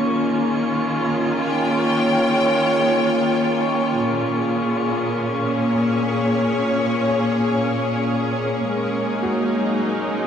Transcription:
Already playing: D#3 A#3 C#4 F4 G#4 C#6
1.41 C#5 G5
3.99 A#2
4.24 G#4
4.44 C#4
5.49 C#5
8.65 G#3
9.01 D#4
9.23 F#4
9.51 F#3

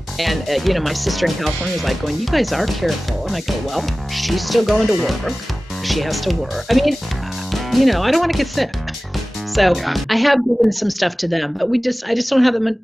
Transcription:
0.07 F#1, open hi-hat
0.26 F#1, kick, snare
0.46 open hi-hat
0.57 D#2, snare
0.67 kick
0.78 C#2
0.86 open hi-hat
1.07 F#2, kick, snare
1.27 F#1, snare, open hi-hat
1.46 E1, kick, crash
1.67 open hi-hat
1.78 E2
1.87 kick, snare
1.99 E1
2.06 open hi-hat
2.27 C#2, kick
2.47 B1, open hi-hat
2.68 kick, snare
2.78 E1
2.88 F#1, snare, open hi-hat
3.08 kick
3.26 F#1, open hi-hat
3.48 F#1, kick, snare
3.68 open hi-hat
3.77 D#2
3.88 kick
3.98 C#2
4.09 open hi-hat
4.29 F#2, kick, snare
4.49 B1, snare, open hi-hat
4.69 B1, kick, crash
4.89 open hi-hat
4.99 B2
5.09 kick, snare
5.19 B1
5.29 open hi-hat
5.41 snare
5.50 G#1, kick
5.70 F#2, open hi-hat
5.90 kick, snare
6.01 G1
6.10 F#1, snare, open hi-hat
6.30 kick
6.51 F#1, open hi-hat
6.71 F#1, kick, snare
6.91 open hi-hat
7.02 A1, snare
7.11 B1, kick
7.21 F#2
7.32 open hi-hat
7.52 B2, kick, snare
7.72 G1, snare, open hi-hat
7.92 F#1, kick
8.13 closed hi-hat
8.23 F#1
8.33 kick, snare
8.54 A1, closed hi-hat
8.74 D#2, kick
8.94 closed hi-hat
9.04 F#1
9.14 kick, snare
9.34 G#2, closed hi-hat
9.55 C#2, kick
9.75 closed hi-hat
9.86 C#3
9.95 kick, snare

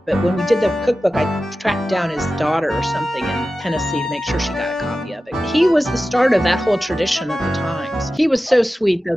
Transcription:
0.11 G1 G2 D3 G3 B3 F#4
0.37 D4 D5
0.63 D2 D3 G3 B3 F#4
1.13 G1 G2 D3 G3 B3 D4 E4 A4 A5
1.41 G4 G5
1.65 G1 G2 D3 G3 B3 D4 E4 G4 G5
1.91 E4 E5
2.16 F#1 F#2 C#3 F#3 A#3 C#4 F#4 F#5
2.30 G4 G5
2.44 F#4 F#5
2.69 C#2 C#3 F#3 A#3 C#4 F#4 A#4 A#5
3.21 F#1 F#2 C#3 F#3 A#3 C#4 F#4 G5
3.35 F#5
3.61 A#5
3.74 C#2 C#3 F#3 A#3 C#4 F#4
4.27 B1 B2 D3 A3 B3 D4 F#4 A4
4.46 E5
4.53 D4 D5
4.80 F#1 F#2 D3 A3 B3 D4 F#4 A4
5.32 E2 D3 E3 G3 B3 D4 E4 G4 A4 A5
5.60 B4 B5
5.84 B1 B2 D3 G3 B3 D4 E4 G4 G5
6.14 F#4 F#5
6.37 D2 D3 A3 B3 D4 F#4 A4
6.89 D2 D3 A3 B3 D4 F#4 A4
7.15 E4 E5
7.29 C#4 C#5
7.39 F#1 F#2 C#3 F#3 B3 E4 F#4
7.92 C#2 C#3 F#3 B3 E4 F#4

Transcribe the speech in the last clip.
But when we did the cookbook, I tracked down his daughter or something in Tennessee to make sure she got a copy of it. He was the start of that whole tradition at the times. He was so sweet though.